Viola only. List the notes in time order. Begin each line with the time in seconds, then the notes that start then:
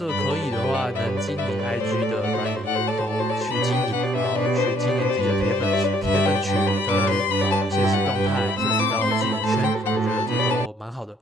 0.09 B4
0.20 G4
0.32 B4
0.42 G4
0.52 B4
0.63 G4
0.74 B4
0.84 G4
0.96 B4
1.06 G4
1.16 B4
1.27 G4
1.38 B4
1.48 G4
1.59 B4
1.70 G4
1.81 A4
1.92 F#4
2.03 A4
2.14 F#4
2.25 A4
2.34 F#4
2.45 A4
2.56 F#4
2.66 A4
2.78 F#4
2.88 A4
2.98 F#4
3.09 A4
3.19 F#4
3.31 A4
3.41 F#4
3.51 D4
3.62 G4
3.72 D4
3.83 G4
3.93 D4
4.04 G4
4.14 D4
4.23 G4
4.35 D4
4.46 G4
4.57 D4
4.66 G4
4.78 D4
4.88 G4
4.99 D4
5.10 G4
5.20 D4
5.31 G4
5.41 D4
5.52 G4
5.63 D4
5.73 G4
5.83 D4
5.93 G4
6.04 D4
6.14 G4
6.25 D4
6.36 G4
6.46 D4
6.57 G4
6.68 D4
6.79 G4
6.89 D4
6.99 G4
7.10 D4
7.20 G4
7.31 D4
7.42 G4
7.52 D4
7.63 G4
7.73 G4
7.84 E4
7.95 G4
8.04 E4
8.16 G4
8.26 E4
8.37 G4
8.47 E4
8.58 C4
8.69 E4
8.79 C4
8.90 E4
9.00 C4
9.11 E4
9.21 C4
9.33 E4
9.43 A4
9.53 F#4
9.64 A4
9.75 F#4
9.86 A4
9.97 F#4
10.08 A4
10.18 F#4
10.28 D4
10.39 G4
10.50 D4
10.60 G4